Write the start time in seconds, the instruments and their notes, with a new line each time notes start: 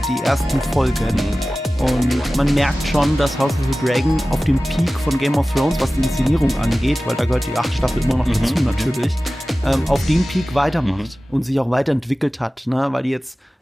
Already playing: string section A#2 D#3 F4
0.03 synth bell A#5, open hi-hat, shaker
0.17 closed hi-hat, shaker
0.26 synth bell G#5, kick, snare, closed hi-hat, ride, shaker
0.40 wobble bass D#1, synth bell G#5, shaker
0.49 open hi-hat, shaker
0.63 closed hi-hat, shaker
0.72 wobble bass D#1, kick, closed hi-hat, ride, shaker
0.86 closed hi-hat, shaker
0.96 open hi-hat, shaker
1.09 wobble bass D#1, kick, closed hi-hat, shaker
1.18 synth bell D#5, kick, snare, closed hi-hat, ride, shaker
1.32 wobble bass F#1, closed hi-hat, shaker
1.42 synth bell D#5, open hi-hat, shaker
1.56 synth bell D#5, closed hi-hat, shaker
1.65 kick, closed hi-hat, ride, shaker
1.79 wobble bass D#1, closed hi-hat, shaker
1.88 snare, open hi-hat, shaker
2.02 wobble bass C#2, closed hi-hat, shaker
2.11 snare, closed hi-hat, ride, shaker
2.25 wobble bass D#1, snare, closed hi-hat, shaker
2.34 wobble bass D#1, open hi-hat, shaker
2.48 snare, closed hi-hat, shaker
2.57 wobble bass D#1, string section A#2 D#3 D#4, kick, closed hi-hat, downlifter, shaker
2.72 shaker
2.80 open hi-hat, shaker
2.94 wobble bass F#1, closed hi-hat, shaker
3.03 kick, snare, closed hi-hat, shaker
3.18 shaker
3.26 open hi-hat, shaker
3.40 closed hi-hat, shaker
3.49 kick, closed hi-hat, shaker
3.63 closed hi-hat, shaker
3.73 synth bell A#5, open hi-hat, shaker
3.86 closed hi-hat, shaker
3.95 synth bell G#5, kick, snare, closed hi-hat, shaker
4.09 wobble bass D#1, synth bell G#5, shaker
4.19 open hi-hat, shaker
4.33 closed hi-hat, shaker
4.42 wobble bass D#1, kick, closed hi-hat, shaker
4.56 shaker
4.65 synth bell D#5, open hi-hat, shaker
4.79 kick, closed hi-hat, shaker
4.88 kick, snare, closed hi-hat, shaker
5.02 shaker
5.11 open hi-hat, shaker
5.25 closed hi-hat, shaker
5.34 kick, closed hi-hat, shaker
5.48 closed hi-hat, shaker
5.57 synth bell D#5, snare, open hi-hat, shaker
5.71 wobble bass D#1, synth bell D#5, closed hi-hat, shaker
5.80 kick, snare, closed hi-hat, shaker
5.95 shaker
6.03 synth bell D#5, open hi-hat, shaker
6.17 wobble bass D#1, synth bell D#5, closed hi-hat, shaker
6.26 wobble bass D#1, kick, closed hi-hat, shaker
6.41 shaker
6.49 open hi-hat, shaker
6.63 wobble bass F#1, closed hi-hat, shaker
6.72 kick, snare, closed hi-hat, shaker
6.87 shaker
6.96 open hi-hat, shaker
7.09 closed hi-hat, shaker
7.19 kick, closed hi-hat, shaker
7.33 closed hi-hat, shaker
7.42 open hi-hat, shaker
7.56 closed hi-hat, shaker
7.65 kick, snare, closed hi-hat, shaker
7.79 wobble bass D#1, shaker
7.88 open hi-hat, shaker
8.02 closed hi-hat, shaker
8.11 wobble bass D#1, kick, closed hi-hat, shaker
8.26 shaker
8.34 open hi-hat, shaker
8.48 kick, closed hi-hat, shaker
8.57 kick, snare, closed hi-hat, shaker
8.72 shaker
8.80 open hi-hat, shaker
8.94 closed hi-hat, shaker
9.03 kick, closed hi-hat, shaker
9.17 closed hi-hat, shaker
9.26 snare, open hi-hat, shaker
9.40 closed hi-hat, shaker
9.49 kick, snare, closed hi-hat, shaker
9.63 wobble bass D#2, shaker
9.73 open hi-hat, shaker
9.86 wobble bass D#1, closed hi-hat, shaker
9.96 wobble bass D#1, string section A#2 D#3 D#4, kick, crash, impact